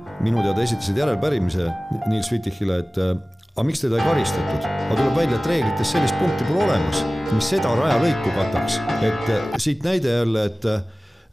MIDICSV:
0, 0, Header, 1, 6, 480
1, 0, Start_track
1, 0, Tempo, 653595
1, 43, Time_signature, 6, 3, 24, 8
1, 7024, End_track
2, 0, Start_track
2, 0, Title_t, "Upright piano"
2, 0, Program_c, 0, 0
2, 267, Note_on_c, 0, 79, 88
2, 751, Note_on_c, 0, 77, 69
2, 773, Note_off_c, 0, 79, 0
2, 1212, Note_off_c, 0, 77, 0
2, 1229, Note_on_c, 0, 79, 66
2, 1462, Note_off_c, 0, 79, 0
2, 1480, Note_on_c, 0, 77, 66
2, 2658, Note_off_c, 0, 77, 0
2, 2923, Note_on_c, 0, 79, 81
2, 3262, Note_off_c, 0, 79, 0
2, 3282, Note_on_c, 0, 76, 67
2, 3406, Note_on_c, 0, 77, 70
2, 3411, Note_off_c, 0, 76, 0
2, 3645, Note_on_c, 0, 79, 79
2, 3656, Note_off_c, 0, 77, 0
2, 4122, Note_on_c, 0, 81, 79
2, 4143, Note_off_c, 0, 79, 0
2, 4366, Note_on_c, 0, 79, 84
2, 4374, Note_off_c, 0, 81, 0
2, 5298, Note_off_c, 0, 79, 0
2, 5798, Note_on_c, 0, 77, 86
2, 6162, Note_on_c, 0, 76, 68
2, 6173, Note_off_c, 0, 77, 0
2, 6282, Note_on_c, 0, 77, 76
2, 6288, Note_off_c, 0, 76, 0
2, 6505, Note_off_c, 0, 77, 0
2, 6516, Note_on_c, 0, 77, 75
2, 6997, Note_on_c, 0, 79, 87
2, 7014, Note_off_c, 0, 77, 0
2, 7024, Note_off_c, 0, 79, 0
2, 7024, End_track
3, 0, Start_track
3, 0, Title_t, "Ukulele"
3, 0, Program_c, 1, 24
3, 2928, Note_on_c, 1, 67, 83
3, 3167, Note_on_c, 1, 70, 67
3, 3635, Note_off_c, 1, 67, 0
3, 3644, Note_on_c, 1, 67, 67
3, 3875, Note_off_c, 1, 70, 0
3, 3884, Note_on_c, 1, 70, 60
3, 4124, Note_on_c, 1, 79, 72
3, 4353, Note_off_c, 1, 67, 0
3, 4362, Note_on_c, 1, 67, 83
3, 4596, Note_off_c, 1, 70, 0
3, 4605, Note_on_c, 1, 70, 79
3, 4836, Note_off_c, 1, 79, 0
3, 4844, Note_on_c, 1, 79, 65
3, 5075, Note_off_c, 1, 67, 0
3, 5084, Note_on_c, 1, 67, 64
3, 5318, Note_off_c, 1, 70, 0
3, 5327, Note_on_c, 1, 70, 66
3, 5558, Note_off_c, 1, 79, 0
3, 5567, Note_on_c, 1, 79, 72
3, 5805, Note_off_c, 1, 67, 0
3, 5807, Note_off_c, 1, 70, 0
3, 5807, Note_off_c, 1, 79, 0
3, 5810, Note_on_c, 1, 65, 91
3, 6048, Note_on_c, 1, 69, 79
3, 6518, Note_off_c, 1, 65, 0
3, 6526, Note_on_c, 1, 65, 66
3, 6758, Note_off_c, 1, 69, 0
3, 6767, Note_on_c, 1, 69, 76
3, 7024, Note_off_c, 1, 65, 0
3, 7024, Note_off_c, 1, 69, 0
3, 7024, End_track
4, 0, Start_track
4, 0, Title_t, "Steel-string acoustic guitar"
4, 0, Program_c, 2, 25
4, 2928, Note_on_c, 2, 43, 74
4, 2934, Note_on_c, 2, 50, 72
4, 2935, Note_on_c, 2, 55, 71
4, 2940, Note_on_c, 2, 58, 81
4, 2940, Note_on_c, 2, 62, 76
4, 2941, Note_on_c, 2, 70, 74
4, 3157, Note_off_c, 2, 55, 0
4, 3166, Note_off_c, 2, 58, 0
4, 3166, Note_on_c, 2, 55, 54
4, 3169, Note_off_c, 2, 62, 0
4, 3170, Note_off_c, 2, 43, 0
4, 3173, Note_off_c, 2, 50, 0
4, 3175, Note_on_c, 2, 58, 61
4, 3177, Note_off_c, 2, 70, 0
4, 3178, Note_on_c, 2, 62, 60
4, 3185, Note_on_c, 2, 70, 58
4, 3277, Note_off_c, 2, 70, 0
4, 3282, Note_off_c, 2, 62, 0
4, 3285, Note_on_c, 2, 70, 48
4, 3289, Note_off_c, 2, 55, 0
4, 3289, Note_off_c, 2, 58, 0
4, 3291, Note_on_c, 2, 62, 44
4, 3298, Note_on_c, 2, 58, 42
4, 3302, Note_on_c, 2, 55, 41
4, 3505, Note_off_c, 2, 70, 0
4, 3514, Note_on_c, 2, 70, 45
4, 3517, Note_off_c, 2, 62, 0
4, 3521, Note_off_c, 2, 58, 0
4, 3525, Note_on_c, 2, 62, 48
4, 3527, Note_off_c, 2, 55, 0
4, 3530, Note_on_c, 2, 58, 39
4, 3536, Note_on_c, 2, 55, 43
4, 3639, Note_off_c, 2, 55, 0
4, 3643, Note_off_c, 2, 58, 0
4, 3643, Note_off_c, 2, 70, 0
4, 3643, Note_on_c, 2, 43, 65
4, 3645, Note_off_c, 2, 62, 0
4, 3645, Note_on_c, 2, 50, 71
4, 3648, Note_on_c, 2, 55, 77
4, 3652, Note_on_c, 2, 58, 74
4, 3654, Note_on_c, 2, 62, 83
4, 3657, Note_on_c, 2, 70, 67
4, 3875, Note_off_c, 2, 55, 0
4, 3884, Note_off_c, 2, 58, 0
4, 3884, Note_on_c, 2, 55, 49
4, 3887, Note_off_c, 2, 43, 0
4, 3888, Note_off_c, 2, 50, 0
4, 3889, Note_off_c, 2, 62, 0
4, 3893, Note_on_c, 2, 58, 57
4, 3894, Note_off_c, 2, 70, 0
4, 3898, Note_on_c, 2, 62, 55
4, 3905, Note_on_c, 2, 70, 57
4, 3990, Note_off_c, 2, 70, 0
4, 3999, Note_on_c, 2, 70, 51
4, 4003, Note_off_c, 2, 62, 0
4, 4005, Note_off_c, 2, 58, 0
4, 4008, Note_off_c, 2, 55, 0
4, 4011, Note_on_c, 2, 62, 46
4, 4014, Note_on_c, 2, 58, 38
4, 4022, Note_on_c, 2, 55, 43
4, 4239, Note_off_c, 2, 70, 0
4, 4246, Note_off_c, 2, 62, 0
4, 4248, Note_on_c, 2, 70, 46
4, 4253, Note_off_c, 2, 58, 0
4, 4255, Note_on_c, 2, 62, 45
4, 4257, Note_off_c, 2, 55, 0
4, 4262, Note_on_c, 2, 58, 41
4, 4267, Note_on_c, 2, 55, 42
4, 4363, Note_off_c, 2, 55, 0
4, 4366, Note_off_c, 2, 58, 0
4, 4366, Note_on_c, 2, 43, 66
4, 4369, Note_off_c, 2, 70, 0
4, 4370, Note_off_c, 2, 62, 0
4, 4372, Note_on_c, 2, 50, 68
4, 4372, Note_on_c, 2, 55, 66
4, 4375, Note_on_c, 2, 58, 86
4, 4379, Note_on_c, 2, 62, 77
4, 4382, Note_on_c, 2, 70, 83
4, 4599, Note_off_c, 2, 55, 0
4, 4608, Note_off_c, 2, 43, 0
4, 4608, Note_off_c, 2, 58, 0
4, 4608, Note_on_c, 2, 55, 66
4, 4611, Note_off_c, 2, 50, 0
4, 4612, Note_off_c, 2, 62, 0
4, 4616, Note_off_c, 2, 70, 0
4, 4617, Note_on_c, 2, 58, 57
4, 4621, Note_on_c, 2, 62, 68
4, 4628, Note_on_c, 2, 70, 61
4, 4718, Note_off_c, 2, 70, 0
4, 4727, Note_off_c, 2, 62, 0
4, 4727, Note_on_c, 2, 70, 54
4, 4729, Note_off_c, 2, 55, 0
4, 4734, Note_off_c, 2, 58, 0
4, 4736, Note_on_c, 2, 62, 55
4, 4742, Note_on_c, 2, 58, 49
4, 4748, Note_on_c, 2, 55, 44
4, 4958, Note_off_c, 2, 70, 0
4, 4965, Note_off_c, 2, 62, 0
4, 4967, Note_on_c, 2, 70, 59
4, 4974, Note_on_c, 2, 62, 51
4, 4976, Note_off_c, 2, 58, 0
4, 4979, Note_off_c, 2, 55, 0
4, 4985, Note_on_c, 2, 58, 49
4, 4990, Note_on_c, 2, 55, 45
4, 5086, Note_off_c, 2, 55, 0
4, 5086, Note_off_c, 2, 58, 0
4, 5086, Note_on_c, 2, 43, 75
4, 5088, Note_off_c, 2, 62, 0
4, 5089, Note_off_c, 2, 70, 0
4, 5092, Note_on_c, 2, 50, 78
4, 5095, Note_on_c, 2, 55, 82
4, 5095, Note_on_c, 2, 58, 83
4, 5097, Note_on_c, 2, 62, 76
4, 5102, Note_on_c, 2, 70, 95
4, 5321, Note_off_c, 2, 55, 0
4, 5327, Note_off_c, 2, 43, 0
4, 5329, Note_off_c, 2, 58, 0
4, 5330, Note_on_c, 2, 55, 61
4, 5331, Note_off_c, 2, 50, 0
4, 5333, Note_off_c, 2, 62, 0
4, 5336, Note_off_c, 2, 70, 0
4, 5338, Note_on_c, 2, 58, 64
4, 5345, Note_on_c, 2, 62, 66
4, 5349, Note_on_c, 2, 70, 72
4, 5437, Note_off_c, 2, 70, 0
4, 5444, Note_off_c, 2, 62, 0
4, 5446, Note_on_c, 2, 70, 54
4, 5449, Note_off_c, 2, 55, 0
4, 5449, Note_off_c, 2, 58, 0
4, 5453, Note_on_c, 2, 62, 51
4, 5458, Note_on_c, 2, 58, 46
4, 5465, Note_on_c, 2, 55, 42
4, 5676, Note_off_c, 2, 70, 0
4, 5685, Note_off_c, 2, 62, 0
4, 5685, Note_on_c, 2, 70, 49
4, 5689, Note_off_c, 2, 58, 0
4, 5694, Note_off_c, 2, 55, 0
4, 5694, Note_on_c, 2, 62, 47
4, 5698, Note_on_c, 2, 58, 44
4, 5703, Note_on_c, 2, 55, 39
4, 5806, Note_off_c, 2, 70, 0
4, 5806, Note_on_c, 2, 45, 76
4, 5808, Note_off_c, 2, 62, 0
4, 5808, Note_on_c, 2, 50, 78
4, 5809, Note_off_c, 2, 55, 0
4, 5812, Note_on_c, 2, 57, 75
4, 5813, Note_off_c, 2, 58, 0
4, 5814, Note_on_c, 2, 65, 79
4, 5817, Note_on_c, 2, 62, 72
4, 5818, Note_on_c, 2, 69, 78
4, 6039, Note_off_c, 2, 57, 0
4, 6046, Note_off_c, 2, 62, 0
4, 6047, Note_off_c, 2, 45, 0
4, 6048, Note_off_c, 2, 50, 0
4, 6048, Note_on_c, 2, 57, 53
4, 6051, Note_off_c, 2, 65, 0
4, 6052, Note_off_c, 2, 69, 0
4, 6055, Note_on_c, 2, 62, 68
4, 6061, Note_on_c, 2, 65, 68
4, 6069, Note_on_c, 2, 69, 69
4, 6161, Note_off_c, 2, 69, 0
4, 6167, Note_off_c, 2, 57, 0
4, 6168, Note_off_c, 2, 65, 0
4, 6170, Note_on_c, 2, 69, 61
4, 6171, Note_off_c, 2, 62, 0
4, 6177, Note_on_c, 2, 65, 51
4, 6182, Note_on_c, 2, 62, 44
4, 6188, Note_on_c, 2, 57, 44
4, 6399, Note_off_c, 2, 69, 0
4, 6408, Note_off_c, 2, 65, 0
4, 6408, Note_on_c, 2, 69, 50
4, 6414, Note_off_c, 2, 62, 0
4, 6417, Note_off_c, 2, 57, 0
4, 6417, Note_on_c, 2, 65, 48
4, 6424, Note_on_c, 2, 62, 48
4, 6429, Note_on_c, 2, 57, 42
4, 6525, Note_off_c, 2, 57, 0
4, 6527, Note_off_c, 2, 69, 0
4, 6529, Note_off_c, 2, 62, 0
4, 6529, Note_on_c, 2, 45, 72
4, 6532, Note_off_c, 2, 65, 0
4, 6532, Note_on_c, 2, 50, 73
4, 6534, Note_on_c, 2, 57, 75
4, 6538, Note_on_c, 2, 62, 81
4, 6542, Note_on_c, 2, 65, 82
4, 6545, Note_on_c, 2, 69, 76
4, 6757, Note_off_c, 2, 57, 0
4, 6762, Note_off_c, 2, 62, 0
4, 6765, Note_on_c, 2, 57, 55
4, 6767, Note_off_c, 2, 45, 0
4, 6769, Note_off_c, 2, 50, 0
4, 6770, Note_off_c, 2, 65, 0
4, 6771, Note_on_c, 2, 62, 55
4, 6775, Note_off_c, 2, 69, 0
4, 6779, Note_on_c, 2, 65, 58
4, 6784, Note_on_c, 2, 69, 62
4, 6876, Note_off_c, 2, 69, 0
4, 6884, Note_off_c, 2, 65, 0
4, 6885, Note_off_c, 2, 57, 0
4, 6885, Note_on_c, 2, 69, 51
4, 6888, Note_off_c, 2, 62, 0
4, 6893, Note_on_c, 2, 65, 43
4, 6900, Note_on_c, 2, 62, 41
4, 6905, Note_on_c, 2, 57, 41
4, 7024, Note_off_c, 2, 57, 0
4, 7024, Note_off_c, 2, 62, 0
4, 7024, Note_off_c, 2, 65, 0
4, 7024, Note_off_c, 2, 69, 0
4, 7024, End_track
5, 0, Start_track
5, 0, Title_t, "Steel-string acoustic guitar"
5, 0, Program_c, 3, 25
5, 54, Note_on_c, 3, 43, 62
5, 58, Note_on_c, 3, 62, 50
5, 530, Note_off_c, 3, 62, 0
5, 539, Note_on_c, 3, 62, 46
5, 772, Note_on_c, 3, 46, 57
5, 1011, Note_off_c, 3, 46, 0
5, 1013, Note_off_c, 3, 43, 0
5, 1020, Note_on_c, 3, 45, 51
5, 1255, Note_off_c, 3, 45, 0
5, 1258, Note_on_c, 3, 43, 48
5, 1467, Note_off_c, 3, 62, 0
5, 1494, Note_off_c, 3, 43, 0
5, 7024, End_track
6, 0, Start_track
6, 0, Title_t, "Grand piano"
6, 0, Program_c, 4, 0
6, 45, Note_on_c, 4, 31, 57
6, 1461, Note_off_c, 4, 31, 0
6, 2928, Note_on_c, 4, 31, 90
6, 3307, Note_off_c, 4, 31, 0
6, 3408, Note_on_c, 4, 31, 85
6, 3598, Note_off_c, 4, 31, 0
6, 3648, Note_on_c, 4, 38, 87
6, 4026, Note_off_c, 4, 38, 0
6, 4128, Note_on_c, 4, 31, 72
6, 4318, Note_off_c, 4, 31, 0
6, 4364, Note_on_c, 4, 31, 90
6, 4744, Note_off_c, 4, 31, 0
6, 4847, Note_on_c, 4, 31, 92
6, 5036, Note_off_c, 4, 31, 0
6, 5084, Note_on_c, 4, 38, 85
6, 5463, Note_off_c, 4, 38, 0
6, 5564, Note_on_c, 4, 31, 80
6, 5754, Note_off_c, 4, 31, 0
6, 5807, Note_on_c, 4, 33, 100
6, 6183, Note_off_c, 4, 33, 0
6, 6286, Note_on_c, 4, 33, 86
6, 6474, Note_off_c, 4, 33, 0
6, 6529, Note_on_c, 4, 33, 97
6, 6904, Note_off_c, 4, 33, 0
6, 7024, End_track
0, 0, End_of_file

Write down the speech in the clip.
minu teada esitasid järelpärimise Nils Wittichile, et äh, aga miks teda ei karistatud? aga tuleb välja, et reeglites sellist punkti pole olemas, mis seda rajalõiku kataks, et äh, siit näide jälle, et äh,